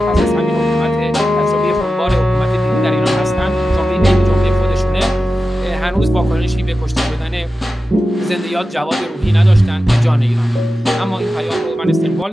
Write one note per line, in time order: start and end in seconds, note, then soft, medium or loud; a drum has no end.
0.00 0.10 A#1 medium
0.00 0.15 G#3 soft
0.00 0.21 G#3 medium
0.00 0.15 A#3 soft
0.00 0.16 B3 soft
0.00 0.16 D4 soft
0.00 0.16 F4 soft
0.14 1.72 D#2 medium
0.14 3.95 F#3 soft
0.14 3.98 G#3 soft
0.14 2.70 A#3 soft
0.14 brush sweep soft
0.14 snare soft
0.18 1.14 A#3 medium
0.18 2.72 C#4 soft
0.18 4.05 F4 soft
1.14 brush sweep soft
1.14 snare soft
1.14 hi-hat pedal soft
1.19 1.83 G#3 medium
1.77 muted upright bass stroke soft
1.81 6.98 F#3 medium
2.07 3.34 A#1 medium
2.07 brush sweep soft
2.07 snare soft
2.71 4.00 A#3 soft
2.71 4.03 C#4 soft
2.71 4.04 D#4 soft
2.71 4.04 F#4 soft
3.05 brush sweep soft
3.05 snare soft
3.05 hi-hat pedal soft
3.37 3.68 C#2 soft
3.69 4.00 D2 medium
3.96 7.89 F#3 soft
3.96 7.91 G#3 soft
4.01 5.93 F#1 medium
4.01 5.95 A#3 soft
4.01 brush sweep soft
4.01 snare soft
4.05 5.96 C#4 soft
4.05 7.93 F4 soft
5.01 brush sweep soft
5.01 snare soft
5.01 hi-hat pedal soft
5.95 7.88 A#1 medium
5.95 7.91 A#3 soft
5.95 7.93 C#4 soft
5.95 7.94 D#4 soft
6.00 7.94 F#4 soft
6.00 brush sweep soft
6.96 brush sweep soft
6.96 snare soft
6.96 hi-hat pedal soft
7.61 snare soft
7.91 11.81 F#3 soft
7.91 11.82 G#3 soft
7.91 11.82 A#3 soft
7.91 11.83 F4 soft
7.91 brush sweep soft
7.95 11.83 C#4 soft
8.91 brush sweep soft
8.91 snare soft
9.22 9.54 G#2 medium
9.55 9.86 F#2 medium
9.87 11.45 A#2 medium
9.87 brush sweep soft
9.87 snare soft
10.55 11.04 C#5 soft
10.85 11.47 A#4 soft
10.85 brush sweep soft
10.85 snare soft
11.20 11.69 G#4 soft
11.50 12.02 F#4 soft
11.50 snare soft
11.83 12.22 E3 soft
11.83 12.22 F#3 soft
11.83 12.22 G#3 soft
11.83 brush sweep soft
11.87 12.22 C#4 soft
11.87 12.22 E4 soft